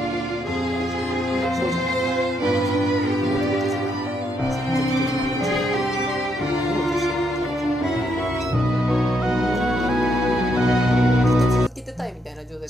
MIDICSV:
0, 0, Header, 1, 10, 480
1, 0, Start_track
1, 0, Tempo, 651466
1, 354, Time_signature, 3, 2, 24, 8
1, 2271, Tempo, 666667
1, 4671, Tempo, 706714
1, 6111, Tempo, 675676
1, 8335, End_track
2, 0, Start_track
2, 0, Title_t, "Violin section"
2, 0, Program_c, 0, 48
2, 0, Note_on_c, 0, 74, 34
2, 0, Note_on_c, 0, 77, 43
2, 330, Note_off_c, 0, 77, 0
2, 339, Note_on_c, 0, 77, 43
2, 340, Note_on_c, 0, 72, 48
2, 348, Note_off_c, 0, 74, 0
2, 452, Note_off_c, 0, 77, 0
2, 460, Note_off_c, 0, 72, 0
2, 461, Note_on_c, 0, 77, 41
2, 584, Note_on_c, 0, 80, 43
2, 589, Note_off_c, 0, 77, 0
2, 705, Note_on_c, 0, 84, 41
2, 710, Note_off_c, 0, 80, 0
2, 814, Note_on_c, 0, 80, 45
2, 830, Note_off_c, 0, 84, 0
2, 937, Note_on_c, 0, 77, 42
2, 944, Note_off_c, 0, 80, 0
2, 1055, Note_on_c, 0, 72, 41
2, 1066, Note_off_c, 0, 77, 0
2, 1179, Note_on_c, 0, 77, 41
2, 1184, Note_off_c, 0, 72, 0
2, 1297, Note_on_c, 0, 80, 46
2, 1305, Note_off_c, 0, 77, 0
2, 1407, Note_on_c, 0, 84, 46
2, 1423, Note_off_c, 0, 80, 0
2, 1509, Note_on_c, 0, 80, 42
2, 1537, Note_off_c, 0, 84, 0
2, 1629, Note_on_c, 0, 77, 43
2, 1648, Note_off_c, 0, 80, 0
2, 1756, Note_on_c, 0, 79, 44
2, 1760, Note_on_c, 0, 74, 54
2, 1768, Note_off_c, 0, 77, 0
2, 1877, Note_on_c, 0, 77, 45
2, 1884, Note_off_c, 0, 74, 0
2, 1989, Note_off_c, 0, 79, 0
2, 1998, Note_on_c, 0, 79, 50
2, 2013, Note_off_c, 0, 77, 0
2, 2122, Note_on_c, 0, 83, 45
2, 2135, Note_off_c, 0, 79, 0
2, 2247, Note_on_c, 0, 79, 46
2, 2258, Note_off_c, 0, 83, 0
2, 2370, Note_on_c, 0, 77, 44
2, 2379, Note_off_c, 0, 79, 0
2, 2496, Note_on_c, 0, 74, 44
2, 2499, Note_off_c, 0, 77, 0
2, 2611, Note_on_c, 0, 77, 40
2, 2621, Note_off_c, 0, 74, 0
2, 2728, Note_on_c, 0, 79, 38
2, 2738, Note_off_c, 0, 77, 0
2, 2845, Note_on_c, 0, 83, 43
2, 2856, Note_off_c, 0, 79, 0
2, 2958, Note_on_c, 0, 79, 41
2, 2974, Note_off_c, 0, 83, 0
2, 3085, Note_on_c, 0, 77, 44
2, 3091, Note_off_c, 0, 79, 0
2, 3211, Note_on_c, 0, 74, 47
2, 3214, Note_off_c, 0, 77, 0
2, 3329, Note_off_c, 0, 74, 0
2, 3336, Note_on_c, 0, 79, 42
2, 3461, Note_off_c, 0, 79, 0
2, 3472, Note_on_c, 0, 84, 44
2, 3586, Note_on_c, 0, 86, 40
2, 3590, Note_off_c, 0, 84, 0
2, 3707, Note_off_c, 0, 86, 0
2, 3711, Note_on_c, 0, 84, 42
2, 3830, Note_off_c, 0, 84, 0
2, 3839, Note_on_c, 0, 79, 45
2, 3954, Note_off_c, 0, 79, 0
2, 3958, Note_on_c, 0, 74, 43
2, 4074, Note_off_c, 0, 74, 0
2, 4077, Note_on_c, 0, 79, 41
2, 4185, Note_on_c, 0, 84, 45
2, 4194, Note_off_c, 0, 79, 0
2, 4308, Note_off_c, 0, 84, 0
2, 4315, Note_on_c, 0, 86, 46
2, 4432, Note_on_c, 0, 84, 40
2, 4434, Note_off_c, 0, 86, 0
2, 4553, Note_off_c, 0, 84, 0
2, 4555, Note_on_c, 0, 79, 37
2, 4670, Note_on_c, 0, 82, 43
2, 4671, Note_on_c, 0, 74, 45
2, 4674, Note_off_c, 0, 79, 0
2, 4778, Note_off_c, 0, 74, 0
2, 4786, Note_on_c, 0, 77, 41
2, 4897, Note_off_c, 0, 82, 0
2, 4901, Note_off_c, 0, 77, 0
2, 4906, Note_on_c, 0, 82, 41
2, 5020, Note_off_c, 0, 82, 0
2, 5031, Note_on_c, 0, 86, 40
2, 5144, Note_off_c, 0, 86, 0
2, 5144, Note_on_c, 0, 82, 38
2, 5261, Note_off_c, 0, 82, 0
2, 5272, Note_on_c, 0, 77, 35
2, 5386, Note_off_c, 0, 77, 0
2, 5396, Note_on_c, 0, 74, 36
2, 5506, Note_on_c, 0, 77, 37
2, 5510, Note_off_c, 0, 74, 0
2, 5626, Note_off_c, 0, 77, 0
2, 5636, Note_on_c, 0, 78, 37
2, 5744, Note_off_c, 0, 78, 0
2, 5756, Note_on_c, 0, 82, 35
2, 5871, Note_on_c, 0, 85, 33
2, 5874, Note_off_c, 0, 82, 0
2, 5993, Note_off_c, 0, 85, 0
2, 6004, Note_on_c, 0, 88, 33
2, 6117, Note_on_c, 0, 71, 52
2, 6119, Note_off_c, 0, 88, 0
2, 6119, Note_on_c, 0, 66, 52
2, 8335, Note_off_c, 0, 66, 0
2, 8335, Note_off_c, 0, 71, 0
2, 8335, End_track
3, 0, Start_track
3, 0, Title_t, "Cor anglais"
3, 0, Program_c, 1, 69
3, 5874, Note_on_c, 1, 76, 52
3, 6116, Note_on_c, 1, 75, 54
3, 6126, Note_off_c, 1, 76, 0
3, 6602, Note_on_c, 1, 78, 67
3, 6613, Note_off_c, 1, 75, 0
3, 7073, Note_on_c, 1, 80, 71
3, 7084, Note_off_c, 1, 78, 0
3, 7551, Note_off_c, 1, 80, 0
3, 7555, Note_on_c, 1, 78, 67
3, 8027, Note_off_c, 1, 78, 0
3, 8031, Note_on_c, 1, 75, 57
3, 8335, Note_off_c, 1, 75, 0
3, 8335, End_track
4, 0, Start_track
4, 0, Title_t, "Violin section"
4, 0, Program_c, 2, 48
4, 6110, Note_on_c, 2, 71, 60
4, 6342, Note_off_c, 2, 71, 0
4, 6365, Note_on_c, 2, 73, 55
4, 6599, Note_on_c, 2, 75, 51
4, 6602, Note_off_c, 2, 73, 0
4, 6830, Note_off_c, 2, 75, 0
4, 6833, Note_on_c, 2, 73, 54
4, 7064, Note_on_c, 2, 71, 61
4, 7073, Note_off_c, 2, 73, 0
4, 7550, Note_off_c, 2, 71, 0
4, 7557, Note_on_c, 2, 75, 65
4, 7792, Note_on_c, 2, 70, 60
4, 7793, Note_off_c, 2, 75, 0
4, 8028, Note_on_c, 2, 71, 50
4, 8034, Note_off_c, 2, 70, 0
4, 8252, Note_on_c, 2, 73, 53
4, 8269, Note_off_c, 2, 71, 0
4, 8335, Note_off_c, 2, 73, 0
4, 8335, End_track
5, 0, Start_track
5, 0, Title_t, "Cello section"
5, 0, Program_c, 3, 48
5, 0, Note_on_c, 3, 65, 63
5, 352, Note_on_c, 3, 68, 60
5, 355, Note_off_c, 3, 65, 0
5, 1059, Note_off_c, 3, 68, 0
5, 1080, Note_on_c, 3, 72, 71
5, 1790, Note_off_c, 3, 72, 0
5, 1794, Note_on_c, 3, 71, 58
5, 2266, Note_off_c, 3, 71, 0
5, 2275, Note_on_c, 3, 67, 59
5, 2985, Note_off_c, 3, 67, 0
5, 3235, Note_on_c, 3, 60, 66
5, 3925, Note_off_c, 3, 60, 0
5, 3955, Note_on_c, 3, 68, 76
5, 4192, Note_on_c, 3, 67, 62
5, 4193, Note_off_c, 3, 68, 0
5, 4671, Note_on_c, 3, 65, 61
5, 4674, Note_off_c, 3, 67, 0
5, 5377, Note_on_c, 3, 62, 55
5, 5378, Note_off_c, 3, 65, 0
5, 5623, Note_off_c, 3, 62, 0
5, 5623, Note_on_c, 3, 64, 48
5, 6110, Note_on_c, 3, 47, 45
5, 6112, Note_off_c, 3, 64, 0
5, 8335, Note_off_c, 3, 47, 0
5, 8335, End_track
6, 0, Start_track
6, 0, Title_t, "Grand piano"
6, 0, Program_c, 4, 0
6, 0, Control_c, 4, 64, 127
6, 0, Note_on_c, 4, 38, 37
6, 0, Note_on_c, 4, 65, 29
6, 0, Note_on_c, 4, 74, 37
6, 0, Note_on_c, 4, 77, 34
6, 100, Note_off_c, 4, 77, 0
6, 100, Note_on_c, 4, 77, 37
6, 253, Note_off_c, 4, 74, 0
6, 322, Note_off_c, 4, 38, 0
6, 344, Note_on_c, 4, 41, 46
6, 349, Note_off_c, 4, 77, 0
6, 367, Control_c, 4, 64, 0
6, 372, Note_off_c, 4, 65, 0
6, 474, Control_c, 4, 64, 127
6, 585, Note_on_c, 4, 65, 35
6, 822, Note_on_c, 4, 72, 39
6, 974, Note_off_c, 4, 65, 0
6, 1054, Note_on_c, 4, 77, 40
6, 1210, Note_off_c, 4, 72, 0
6, 1300, Note_on_c, 4, 72, 37
6, 1444, Note_off_c, 4, 77, 0
6, 1531, Note_on_c, 4, 77, 39
6, 1686, Note_off_c, 4, 72, 0
6, 1752, Note_off_c, 4, 41, 0
6, 1778, Note_off_c, 4, 77, 0
6, 1783, Note_on_c, 4, 43, 52
6, 1801, Control_c, 4, 64, 0
6, 1916, Control_c, 4, 64, 127
6, 2024, Note_on_c, 4, 62, 37
6, 2265, Note_on_c, 4, 71, 38
6, 2413, Note_off_c, 4, 62, 0
6, 2505, Note_on_c, 4, 74, 44
6, 2649, Note_off_c, 4, 71, 0
6, 2733, Note_on_c, 4, 77, 41
6, 2886, Note_off_c, 4, 74, 0
6, 2977, Note_on_c, 4, 74, 41
6, 3121, Note_off_c, 4, 77, 0
6, 3193, Note_off_c, 4, 43, 0
6, 3212, Note_on_c, 4, 36, 52
6, 3220, Note_off_c, 4, 74, 0
6, 3237, Control_c, 4, 64, 0
6, 3338, Control_c, 4, 64, 127
6, 3454, Note_on_c, 4, 62, 35
6, 3701, Note_on_c, 4, 72, 39
6, 3847, Note_off_c, 4, 62, 0
6, 3944, Note_on_c, 4, 74, 39
6, 4091, Note_off_c, 4, 72, 0
6, 4182, Note_on_c, 4, 79, 40
6, 4333, Note_off_c, 4, 74, 0
6, 4422, Note_on_c, 4, 74, 33
6, 4573, Note_off_c, 4, 79, 0
6, 4638, Note_off_c, 4, 36, 0
6, 4663, Note_on_c, 4, 38, 45
6, 4668, Note_off_c, 4, 74, 0
6, 4684, Control_c, 4, 64, 0
6, 4781, Control_c, 4, 64, 127
6, 4899, Note_on_c, 4, 62, 31
6, 5132, Note_on_c, 4, 70, 33
6, 5280, Note_off_c, 4, 62, 0
6, 5379, Note_on_c, 4, 74, 32
6, 5523, Note_off_c, 4, 70, 0
6, 5592, Note_off_c, 4, 38, 0
6, 5615, Note_on_c, 4, 42, 37
6, 5624, Note_off_c, 4, 74, 0
6, 5637, Control_c, 4, 64, 0
6, 5746, Control_c, 4, 64, 127
6, 5862, Note_on_c, 4, 66, 27
6, 5867, Note_on_c, 4, 70, 29
6, 6084, Note_off_c, 4, 66, 0
6, 6087, Note_off_c, 4, 70, 0
6, 6094, Note_off_c, 4, 42, 0
6, 6104, Note_on_c, 4, 35, 43
6, 6127, Control_c, 4, 64, 0
6, 6236, Control_c, 4, 64, 127
6, 6348, Note_off_c, 4, 35, 0
6, 6359, Note_on_c, 4, 66, 34
6, 6360, Note_on_c, 4, 63, 35
6, 6364, Note_on_c, 4, 71, 31
6, 6575, Note_off_c, 4, 63, 0
6, 6575, Note_off_c, 4, 66, 0
6, 6578, Note_off_c, 4, 71, 0
6, 6605, Note_on_c, 4, 63, 30
6, 6607, Note_on_c, 4, 66, 36
6, 6611, Note_on_c, 4, 71, 35
6, 6815, Note_off_c, 4, 63, 0
6, 6816, Note_off_c, 4, 66, 0
6, 6818, Note_off_c, 4, 71, 0
6, 6829, Note_on_c, 4, 63, 34
6, 6833, Note_on_c, 4, 66, 32
6, 6834, Note_on_c, 4, 71, 36
6, 7047, Note_off_c, 4, 63, 0
6, 7049, Note_off_c, 4, 66, 0
6, 7050, Note_off_c, 4, 71, 0
6, 7070, Note_on_c, 4, 66, 34
6, 7072, Note_on_c, 4, 63, 30
6, 7074, Note_on_c, 4, 71, 38
6, 7288, Note_off_c, 4, 66, 0
6, 7289, Note_off_c, 4, 63, 0
6, 7290, Note_off_c, 4, 71, 0
6, 7309, Note_on_c, 4, 63, 30
6, 7310, Note_on_c, 4, 66, 32
6, 7319, Note_on_c, 4, 71, 40
6, 7529, Note_off_c, 4, 63, 0
6, 7529, Note_off_c, 4, 66, 0
6, 7534, Note_off_c, 4, 71, 0
6, 7549, Note_on_c, 4, 35, 48
6, 7567, Control_c, 4, 64, 0
6, 7684, Control_c, 4, 64, 127
6, 7786, Note_off_c, 4, 35, 0
6, 7790, Note_on_c, 4, 63, 32
6, 7794, Note_on_c, 4, 66, 32
6, 7795, Note_on_c, 4, 59, 34
6, 8008, Note_off_c, 4, 63, 0
6, 8011, Note_off_c, 4, 59, 0
6, 8011, Note_off_c, 4, 66, 0
6, 8031, Note_on_c, 4, 63, 38
6, 8031, Note_on_c, 4, 66, 38
6, 8040, Note_on_c, 4, 71, 40
6, 8247, Note_off_c, 4, 63, 0
6, 8247, Note_off_c, 4, 66, 0
6, 8252, Note_off_c, 4, 71, 0
6, 8274, Note_on_c, 4, 63, 36
6, 8274, Note_on_c, 4, 66, 36
6, 8277, Note_on_c, 4, 71, 39
6, 8335, Note_off_c, 4, 63, 0
6, 8335, Note_off_c, 4, 66, 0
6, 8335, Note_off_c, 4, 71, 0
6, 8335, End_track
7, 0, Start_track
7, 0, Title_t, "Viola section"
7, 0, Program_c, 5, 48
7, 0, Note_on_c, 5, 58, 42
7, 0, Note_on_c, 5, 62, 47
7, 347, Note_off_c, 5, 62, 0
7, 357, Note_off_c, 5, 58, 0
7, 361, Note_on_c, 5, 60, 52
7, 364, Note_on_c, 5, 65, 48
7, 1761, Note_off_c, 5, 60, 0
7, 1791, Note_on_c, 5, 59, 55
7, 3197, Note_off_c, 5, 59, 0
7, 3199, Note_off_c, 5, 65, 0
7, 3231, Note_on_c, 5, 60, 52
7, 3232, Note_on_c, 5, 79, 51
7, 4648, Note_off_c, 5, 79, 0
7, 4676, Note_off_c, 5, 60, 0
7, 4679, Note_on_c, 5, 62, 42
7, 4679, Note_on_c, 5, 65, 45
7, 5608, Note_off_c, 5, 62, 0
7, 5608, Note_off_c, 5, 65, 0
7, 5623, Note_on_c, 5, 61, 39
7, 5623, Note_on_c, 5, 66, 43
7, 5970, Note_off_c, 5, 61, 0
7, 5971, Note_off_c, 5, 66, 0
7, 6106, Note_on_c, 5, 63, 44
7, 6107, Note_on_c, 5, 59, 47
7, 8335, Note_off_c, 5, 59, 0
7, 8335, Note_off_c, 5, 63, 0
7, 8335, End_track
8, 0, Start_track
8, 0, Title_t, "French horn section"
8, 0, Program_c, 6, 60
8, 6104, Note_on_c, 6, 54, 53
8, 6109, Note_on_c, 6, 59, 52
8, 8335, Note_off_c, 6, 54, 0
8, 8335, Note_off_c, 6, 59, 0
8, 8335, End_track
9, 0, Start_track
9, 0, Title_t, "Timpani"
9, 0, Program_c, 7, 47
9, 6104, Note_on_c, 7, 47, 61
9, 6802, Note_off_c, 7, 47, 0
9, 8335, End_track
10, 0, Start_track
10, 0, Title_t, "Double bass section"
10, 0, Program_c, 8, 48
10, 6120, Note_on_c, 8, 35, 44
10, 8335, Note_off_c, 8, 35, 0
10, 8335, End_track
0, 0, End_of_file